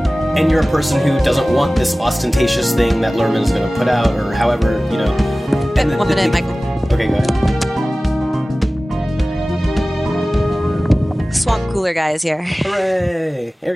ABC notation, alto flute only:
X:1
M:4/4
L:1/16
Q:"Swing 16ths" 1/4=105
K:Bbdor
V:1 name="Alto flute"
e4 z2 d2 c6 z2 | d2 B4 A2 B6 z2 | c2 B G3 A2 B6 z2 | z2 F G B2 E6 z4 |
z2 F G3 A8 z2 | B2 z12 z2 |]